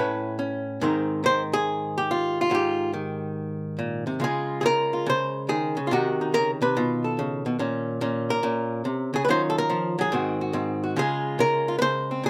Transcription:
hollow-body jazz guitar
Already playing: A2 C#4 E4
0.00 B4
0.39 C#4
0.81 G#2 D#3 C4 D#4 A#4
1.24 D#3 C5
1.53 G#4
1.98 G4
2.11 F4
2.41 F4
2.50 G#2 F#4
2.55 G4
2.93 D#3
3.79 A#2
4.07 C3
4.20 C#3 G#3 F4
4.24 G#4
4.61 C#3 G#4
4.66 A#4
4.93 F4
5.06 C#3 C5
5.49 D#3 G#4
5.77 C#3
5.87 F4
5.91 C3 D#3 D#4 F#4
6.21 D#4
6.34 C#3 A#4
6.62 C3 B4
6.77 B2 F4
7.04 A4
7.19 C#3
7.46 B2
7.59 A#2 C#4
8.01 A#2 C#4
8.30 A#4
8.43 A#2 C#4
8.85 C3
9.14 C#3 G#4
9.25 D#3 B4
9.29 F#3 C#4 F4 C5
9.50 A4
9.58 A#4
9.70 F3
9.99 F#3 G#4
10.12 G#2 D#3 C4 F#4
10.41 F#4
10.53 G#2 C4
10.84 F#4
10.96 C#3 G#3 F4 G#4
11.39 C#3 A#4
11.68 F4
11.79 C#3 B4 C5
12.11 C4
12.24 A#2 G#4

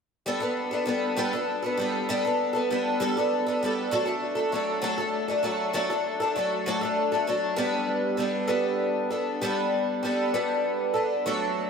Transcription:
twelve-string acoustic guitar
0.26 G3 B3 D4 A4
0.40 B3 D4 A4
0.71 B3 D4 A4
0.85 G3 B3 D4 A4
1.16 G3 B3 D4 A4
1.33 B3 D4 A4
1.63 B3 D4 A4
1.77 G3 B3 D4 A4
2.09 G3 B3 D4 A4
2.25 B3 D4 A4
2.53 B3 D4 A4
2.70 G3 B3 D4 A4
3.00 G3 B3 D4 A4
3.17 B3 D4 A4
3.47 B3 D4 A4
3.63 G3 B3 D4 A4
3.91 F#3 A3 D4 A4
4.06 A3 D4 A4
4.35 A3 D4 A4
4.52 F#3 A3 D4 A4
4.82 F#3 A3 D4 A4
4.98 A3 D4 A4
5.28 A3 D4 A4
5.43 F#3 A3 D4 A4
5.73 F#3 A3 D4 A4
5.90 A3 D4 A4
6.20 A3 D4 A4
6.36 F#3 A3 D4 A4
6.66 F#3 A3 D4 A4
6.81 A3 D4 A4
7.12 A3 D4 A4
7.27 F#3 A3 D4 A4
7.56 G3 B3 D4 A4
8.17 G3 B3 D4 A4
8.48 G3 B3 D4 A4
9.10 B3 D4 A4
9.41 G3 B3 D4 A4
10.03 G3 B3 D4 A4
10.34 G3 B3 D4 A4
10.94 B3 D4 A4
11.26 F#3 A3 D4 A4

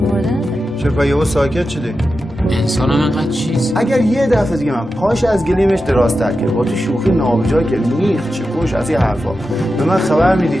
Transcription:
tine electric piano
Already playing: C#4 F#4 B4
0.00 A2 A3 C#4 F#4 B4
2.43 A2 A3 C#4 F#4 C#5
2.87 B2 A3 C#4 D#4 B4
3.53 B2 A3 C#4 D#4 B4
5.09 G#5
5.31 A5
5.53 F#5
5.75 E5
5.96 B2 A3 C#4 D#4 B4 D#5
6.40 A2 A3 C#4 F#4 B4
7.06 A2 A3 C#4 F#4 B4
9.49 A2 A3 C#4 F#4 B4
9.93 D3 A3 E4 F#4 C#5

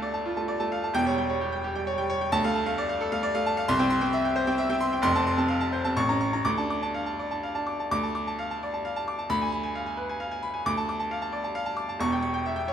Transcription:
grand piano
Already playing: D2 A3 F5 A5
0.02 D5
0.14 A5
0.26 F4
0.37 A3 A5
0.48 D5
0.60 A3 A5
0.72 F5
0.84 A5
0.94 E1 E2 G5
1.06 G3 C#5
1.18 G5
1.29 G3 C#5
1.41 G4
1.52 G5
1.64 G4
1.75 G3 G5
1.87 C#5
1.98 G3 G5
2.10 C#5
2.21 G5
2.32 D2 A5
2.44 A3 F5
2.55 A5
2.66 A3 F5
2.78 D5
2.89 F5
3.01 A4
3.12 A3 F5
3.23 D5
3.35 A3 F5
3.46 A5
3.57 F5
3.68 C2 C6
3.79 C4 G5
3.90 C6
4.01 C4 G5
4.13 E5
4.25 G5
4.36 C5
4.47 C4 G5
4.58 E5
4.70 C4 G5
4.81 C6
4.93 G5
5.02 F1 F2 C6
5.15 C4 A5
5.27 C6
5.38 C4 A5
5.48 F5
5.61 A5
5.73 C5
5.85 C4 A5
5.96 A1 C#6
6.09 C#4 A#5
6.21 C#6
6.33 C#4 A#5
6.45 D2 D6
6.57 D4 A5
6.70 D6
6.82 D4 A5
6.94 F5
7.06 A5
7.19 D5
7.31 D4 A5
7.43 F5
7.55 D4 A5
7.67 D6
7.80 A5
7.91 D2 D6
8.03 A5
8.15 D6
8.27 A5
8.39 F5
8.51 A5
8.63 D5
8.74 A5
8.85 F5
8.96 A5
9.08 D6
9.19 A5
9.29 D2 B5
9.41 G#5
9.52 B5
9.63 G#5
9.75 F5
9.86 G#5
9.97 B4
10.09 G#5
10.20 F5
10.31 G#5
10.43 B5
10.54 G#5
10.66 D2 D6
10.77 A5
10.89 D6
11.00 A5
11.11 F5
11.22 A5
11.32 D5
11.44 A5
11.55 F5
11.66 A5
11.77 D6
11.89 A5
11.99 E1 E2 C#6
12.12 G5
12.23 C#6
12.34 G5
12.46 E5
12.56 G5
12.68 C#5

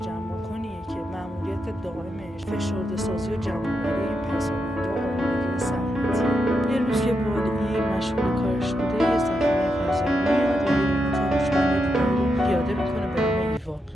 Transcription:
grand piano
Already playing: A2 A4
0.32 A3
0.88 C#4 E4
1.41 C#4 E4
1.95 E3
2.47 G#3 C#4 E4
2.98 A1 A3
3.45 E4 A4 C#5
3.64 C#4
3.84 D4 E4
3.88 A4 C#5
4.29 C#4 E4 A4 C#5
4.76 E4 A4 C#5
4.96 B3
5.19 C#4 E4 A4
5.23 C#5
5.61 B1 B3
5.95 C#4
6.04 B3 E4 G#4
6.09 A3 D5
6.20 B3
6.25 C#4
6.47 B3 E4 G#4 D5
6.89 C#2 A3
7.35 E4 A4 C#5
7.74 A3 E4 A4
7.78 C#5
8.18 B1 B3
8.61 F#4 D5 F#5
8.79 D4
9.00 E4 F#4 F#5
9.04 D5
9.41 D4 F#4 D5 F#5
9.88 F#4 D5 F#5
10.06 C#4
10.26 D4 F#4 D5
10.30 F#5
10.67 C#2 C#4
11.13 F#4 E5 F#5
11.31 D4
11.52 C#4 F#4 E5 F#5
11.95 D2 B3
12.38 F#4 D5 F#5
12.78 F#4 D5 F#5
13.17 D2 A3

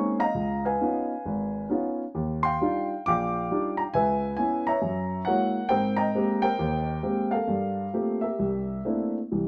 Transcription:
grand piano
Already playing: G#3 A#3 C4 C#4 D#4 F5 G#5 C#6
0.19 D#5 F5 A#5
0.35 C#2
0.65 B4 F5 G#5
0.81 B3 C#4 D#4 F4
1.25 G#1
1.70 B3 C#4 D#4 F4
2.15 D#2
2.43 F5 G5 C6
2.61 G3 D4 D#4 F4
3.06 A#1 F5 G5 D6
3.51 G3 D4 D#4 F4
3.77 A#5
3.94 C#2 B4 E5 G#5
4.37 B3 C#4 E4 G#5
4.67 C#5 E5 A#5
4.82 F#2
5.25 G#3 A#3 E4 F#4 A#4 C#5 F#5
5.69 G#2 C4 A#4 C5 G5
5.96 D#5 G5 A#5
6.15 G#3 A#3 C4 G4
6.42 A#4 C5 G5
6.59 D#2
7.03 G#3 A#3 C4 G4
7.31 A4 A#4 F5
7.48 G2 G3
7.93 A3 A#3 C4 F4 G4
8.21 G4 A#4 E5
8.39 C2
8.85 A3 A#3 C4 D4 E4
9.32 C2 E3

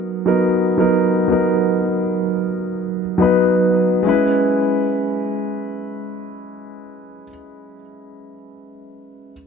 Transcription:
grand piano
Already playing: F#3 B3 D#4 A#4
0.26 F#3 B3 D#4 A#4
0.78 F#3 B3 D#4 A#4
1.28 F#3 B3 D#4
1.32 A#4
3.18 F#3 B3 D#4
3.22 B4
4.02 G#3 C#4
4.07 E4 B4

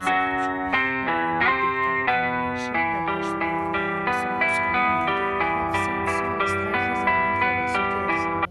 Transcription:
clean electric guitar
0.06 F#2 F#3
0.73 C3 C4
1.07 E2 E3
1.41 C3 C4
2.07 B2 B3
2.74 E3
3.08 G3
3.41 E3
3.74 G3
4.07 B3
4.41 E4
4.74 B3
5.08 G3
5.41 E3
5.74 G3
6.07 E3
6.40 G3
6.74 B3
7.07 E4
7.42 B3
7.75 G3
8.09 E3

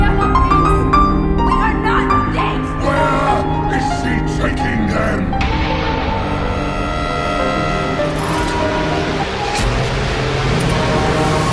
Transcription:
upright piano
Already playing: C2 D#3 F6
0.08 G4
0.21 C4 D#6
0.35 C6
0.51 D#3 D6
0.65 G4 D#6
0.80 C4
0.93 G2 D6
1.10 D#3
1.23 G4
1.38 C4 A#5
1.51 C6
1.69 D#3
1.83 G4
1.98 C4
2.10 G#1 D6
2.26 D#3
2.39 G#4 C6
2.54 C4
2.83 D#3
2.96 G#4 A#5
3.13 C4
3.27 D#2 G#5
3.44 D#3
3.54 A#5
3.59 G#4
3.63 G#5
3.73 C4 G5
3.83 G#5
3.90 F5
4.10 D#3
4.26 G#4
4.44 C4
4.59 G1 G#5
4.78 D#3
4.97 C5
5.14 C4
5.33 G5
5.52 D#3
5.70 C5
5.89 C4
6.06 G1
6.24 D3
6.41 B4
6.58 D4
6.91 D3
7.08 B4
7.24 D4
7.39 C2 C5
7.56 D#3
7.69 G4
7.85 C4
7.99 D#3 D5
8.16 G4
8.30 D#4
8.46 G4
8.60 G2 D#5
8.76 D#3
8.91 G4 F5
9.07 C4
9.20 G5

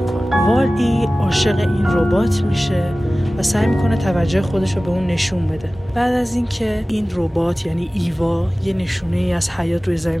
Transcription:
grand piano
Already playing: B1 D#3 B3 F#4 B5 F#6 B6
0.32 C#2 G#5 C#6 G#6
0.83 C#3
1.32 A#3 F#4 F#5 F#6
1.85 C#2 F5 C#6 F6
2.43 C#3
3.04 A#3 D#4
3.58 F#2 C#3 A#3 C#4 F#4 A#4 A#6

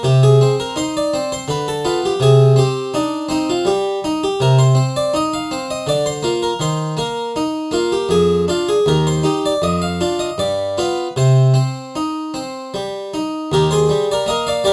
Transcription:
harpsichord
0.03 C3 G4
0.23 G#4
0.41 C4
0.60 A#4
0.76 D#4 C5
0.97 D5
1.14 C4
1.32 C5
1.48 D3 B4
1.68 A4
1.85 B3 F4
2.05 G4
2.20 C3 G#4
2.56 C4 G4
2.94 D4 D#4
3.29 C4 D#4
3.50 F4
3.65 G3 G4
4.04 D#4
4.24 G4
4.40 C3 A#4
4.59 C5
4.75 C4
4.96 D5
5.14 D#4 D#5
5.34 F5
5.51 C4
5.71 D#5
5.87 D3 D5
6.06 C5
6.23 A#3 F4
6.43 A#4
6.60 D#3 C5
6.97 A#3 A#4
7.36 D#4
7.71 A#3 F4
7.92 G4
8.09 F2 G#4
8.48 D4 F4
8.69 G#4
8.86 D#2 A#4
9.07 C5
9.23 D#4 G4
9.46 D5
9.62 F2 D#5
9.82 F5
10.01 D4 F4
10.19 D#5
10.38 G2 D5
10.78 B3 F4 B4
11.16 C3 C5
11.54 C4
11.96 D#4
12.34 C4
12.74 G3
13.14 D#4
13.52 D#2 G4 A#4
13.71 G#4 C5
13.89 G3
14.12 A#4 D5
14.26 A#3 A#4 D#5
14.47 D5 F5
14.64 G3 A#4 D5

